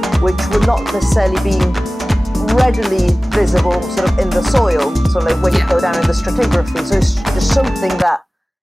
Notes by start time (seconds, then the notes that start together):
Already playing: F#3 C#4 G#4 A#4
0.03 F#3 C6, closed hi-hat, djembe slap, djembe tone, maracas
0.13 C#2 G#3 D6, kick, clap, closed hi-hat, maracas
0.28 closed hi-hat, djembe tone, maracas
0.38 C#4, open hi-hat, djembe slap, high conga
0.53 F#1 C#4 C#6, clap, closed hi-hat, maracas
0.63 C6, kick, clap, closed hi-hat, djembe tone, maracas
0.77 C#4, closed hi-hat, maracas
0.87 E4, clap, open hi-hat, djembe tone
1.02 B1 G#3 B5, closed hi-hat, maracas
1.12 A3 B3 D4, kick, closed hi-hat, djembe tone, maracas
1.26 A3, djembe slap, maracas
1.37 B1 D4, clap, open hi-hat, djembe slap
1.51 A5, closed hi-hat, high conga, djembe tone, low conga, maracas
1.61 B3 B5, kick, clap, closed hi-hat, low conga, maracas
1.75 B1 A4, clap, djembe tone, maracas
1.85 open hi-hat, high conga
2.00 F#3, closed hi-hat, djembe slap, djembe tone, maracas
2.10 F#1 A3, kick, clap, closed hi-hat, maracas
2.25 closed hi-hat, maracas
2.35 D4, open hi-hat, high conga, djembe tone, low conga
2.48 B1 B3, clap, closed hi-hat, maracas
2.59 kick, clap, closed hi-hat, high conga, djembe tone, maracas
2.74 B3, closed hi-hat, maracas
2.84 E4, clap, open hi-hat, djembe tone
2.98 A1 A3, closed hi-hat, maracas
3.08 G3 A3 C4, kick, closed hi-hat, maracas
3.23 A3, djembe slap, maracas
3.33 A1 D4, clap, open hi-hat, djembe slap, djembe tone
3.47 closed hi-hat, high conga, low conga, maracas
3.58 C4 C6, kick, clap, closed hi-hat, djembe tone, low conga, maracas
3.72 A1 A4, clap, maracas
3.82 open hi-hat, djembe tone, high conga
3.97 G3, closed hi-hat, djembe slap, maracas
4.07 E1 A3 D6, kick, clap, closed hi-hat, maracas
4.21 closed hi-hat, djembe tone, maracas
4.31 D4, open hi-hat, djembe slap, high conga
4.46 A1 C4 E6, clap, closed hi-hat, djembe tone, maracas
4.56 kick, clap, closed hi-hat, maracas
4.70 C4, closed hi-hat, djembe tone, maracas
4.80 E4 D6, clap, open hi-hat
4.95 C2 A3, closed hi-hat, maracas
5.05 C3 D4 E4, kick, closed hi-hat, djembe tone, maracas
5.20 A3, djembe slap, maracas
5.29 C2 D4 E6, clap, open hi-hat, djembe slap, djembe tone
5.44 closed hi-hat, high conga, low conga, maracas
5.54 C4, kick, clap, closed hi-hat, djembe tone, low conga, maracas
5.69 C2 A4, clap, maracas
5.79 open hi-hat, high conga
5.93 G3, closed hi-hat, djembe slap, djembe tone, maracas
6.04 G1 A3, kick, clap, closed hi-hat, maracas
6.18 closed hi-hat, djembe tone, maracas
6.28 D4, open hi-hat, high conga, low conga
6.42 C2 C4, clap, closed hi-hat, djembe tone, maracas
6.52 kick, clap, closed hi-hat, high conga, maracas
6.67 C4, closed hi-hat, maracas
6.77 E4, clap, open hi-hat, djembe tone
6.92 F#1 A3, closed hi-hat, maracas
7.01 F#3 G#3 C#4 A#4, kick, closed hi-hat, djembe tone, maracas
7.17 G#3, djembe slap, maracas
7.26 F#1 C#4, clap, open hi-hat, djembe slap, djembe tone
7.41 closed hi-hat, high conga, low conga, maracas
7.51 C#4 A5, kick, clap, closed hi-hat, low conga, maracas
7.66 F#1 G#4, clap, djembe tone, maracas
7.76 open hi-hat, high conga
7.90 F#3, closed hi-hat, djembe slap, djembe tone, maracas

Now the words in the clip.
which were not necessarily being readily visible sort of in the soil. So like when Yeah. you go down in the stratigraphy. So it's just something that